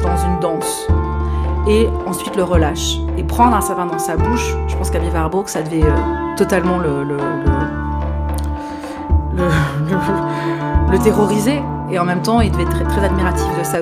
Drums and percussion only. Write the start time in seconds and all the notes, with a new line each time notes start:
0.06 tombak tek
0.34 tombak ka
0.61 tombak tek
0.89 tombak dum
1.44 tombak tek
1.72 tombak tek
2.00 tombak tek
2.14 tombak ka
2.27 tombak tek
2.40 tombak ka
2.54 tombak dum
3.08 tombak tek
3.35 tombak tek
3.63 tombak ka
4.17 tombak dum
4.72 tombak tek
5.00 tombak tek
5.27 tombak ka
5.55 tombak tek
5.82 tombak dum
6.64 tombak tek
6.92 tombak ka
7.19 tombak tek
7.47 tombak dum
7.74 tombak ka
8.02 tombak tek
8.29 tombak tek
8.56 tombak tek
8.70 tombak ka
8.83 tombak tek
8.97 tombak ka
9.10 tombak dum
9.37 tombak ka
9.65 tombak tek
9.92 tombak tek
10.47 tombak tek
10.74 tombak dum
11.02 tombak ka
11.29 tombak tek
11.57 tombak tek
12.11 tombak tek
12.39 tombak dum
12.66 tombak ka
12.94 tombak tek
13.21 tombak tek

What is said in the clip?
dans une danse et ensuite le relâchent. Et prendre un serpent dans sa bouche, je pense qu'à Bivarbourg, ça devait euh, totalement le, le, le, le, terroriser. Et en même temps, il devait être très, très, admiratif de ça